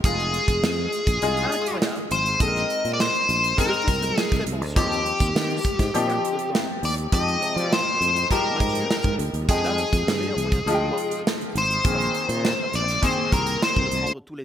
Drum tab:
HH |xxxx--xxxxxx-xxx|xxxx-xxxxxxx-xxx|xxxx-xxxxxxx--ox|xxxx--xxx-xx-xxx|
SD |----o-------o---|-o--o-------oo--|----o--o----o---|----o-------o---|
BD |o--o---o--------|o-------o-o--o--|o--o--oo--------|o-------o-o--o--|

HH |xxxx-xxxx-xx-xxx|xxxx--xxx-xx--xx|
SD |-o--o-------o---|----o--o----o---|
BD |o--o---o--------|o-------o-o--o--|